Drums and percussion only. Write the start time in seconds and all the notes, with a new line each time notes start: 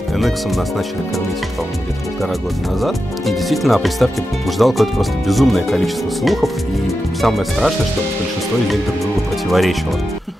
0.08 high conga, cabasa
0.22 kick, cabasa
0.39 cabasa
0.52 low conga, cabasa
0.69 cabasa
0.83 cabasa
0.98 high conga, low conga
1.13 cabasa
1.30 cabasa
1.43 kick, cross-stick, cabasa
1.60 cabasa
1.73 kick, high conga, cabasa
1.90 cabasa
2.04 cabasa
2.20 cabasa
2.34 kick, cabasa
2.50 high conga, cabasa
2.64 kick, cabasa
2.81 cabasa
2.94 low conga, cabasa
3.12 cabasa
3.25 cabasa
3.41 high conga, low conga
3.56 cabasa
3.72 cabasa
3.85 kick, cross-stick, cabasa
4.01 low conga, cabasa
4.15 high conga, cabasa
4.33 cabasa
4.47 cabasa
4.63 cabasa
4.77 cabasa
4.92 high conga, cabasa
5.06 kick, cabasa
5.23 cabasa
5.37 low conga, cabasa
5.54 cabasa
5.68 cabasa
5.83 high conga, low conga, cabasa
5.98 cabasa
6.14 cabasa
6.27 kick, cross-stick, cabasa
6.45 cabasa
6.57 kick, high conga, cabasa
6.75 cabasa
6.89 cabasa
7.05 low conga, cabasa
7.18 kick, cabasa
7.34 high conga, cabasa
7.49 kick, cabasa
7.66 cabasa
7.79 low conga, cabasa
7.97 cabasa
8.11 cabasa
8.41 cabasa
8.57 cabasa
8.70 kick, cross-stick, cabasa
8.87 low conga, cabasa
9.01 cabasa
9.18 cabasa
9.32 cabasa
9.48 cabasa
9.62 cabasa
9.79 cabasa
9.91 kick, cabasa
10.09 cabasa